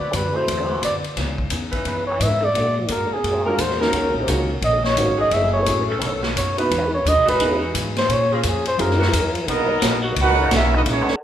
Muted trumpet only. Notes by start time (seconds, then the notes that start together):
Already playing: D5
0.16 B4
0.37 C5
0.85 D5
1.87 B4
2.07 C#5
2.23 E5
2.45 D5
2.91 A#4
3.13 G#4
3.46 A#4
3.61 C5
3.81 A#4
4.64 D#5
4.85 C#5
5.20 D#5
5.34 E5
5.53 C#5
6.38 C#5
6.59 B4
6.94 C#5
7.08 D#5
7.30 B4
7.98 C5
8.12 C#5
8.35 F4
8.48 G#4
8.68 C5
8.81 A#4